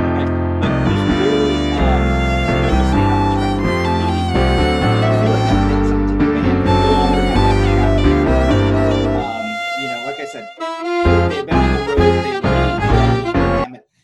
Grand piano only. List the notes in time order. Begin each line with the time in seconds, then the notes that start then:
Already playing: F2 C3 F3 A3 D#4
0.63 C2 C3 F3 A3 D#4
0.86 G1 G2 D3 G3 B3 F4
1.07 D2 D3 G3 B3
1.11 F4
1.77 C2 C3 F3 A3 C4
1.81 A4
2.48 C2 C3 F3 A3 C4 A4
2.72 C2 C3 E3 G3 C4 G4
2.93 G1 G2 E3 G3 C4 G4
3.63 F2 F3 A3 C4 G4
4.34 C2 C3 F3 A3 C4 G4
4.58 D2 D3 F#3 C4 D4 A4
4.80 A1 A2 F#3 C4 D4 A4
5.49 G1 G2 G3 A#3 D4
5.53 A4
6.20 D2 D3 G3 A#3 D4 A4
6.44 F#2 F#3 C4 D4 A4
6.65 F#2 F#3 C4 D4 A4
7.33 G1 G2 F3 B3 D4
7.37 G4
8.04 D2 D3 F3 B3 D4 G4
8.26 C2 C3 E3 A#3 C4 G4
8.47 G1 G2 E3 A#3 C4
8.51 G4
11.05 F2 F3 G#3 C4 G#4
11.51 C2 C3 F3 G#3 C4 G#4
11.97 F2 F3 G#3 C4 G#4
12.44 C2 C3 F3 G#3 C4 G#4
12.73 G1
12.78 G#1
12.84 A1
12.89 A#1 A#2 C#3 F3 A#3 F4
13.34 F1 F2 C#3 F3 A#3 F4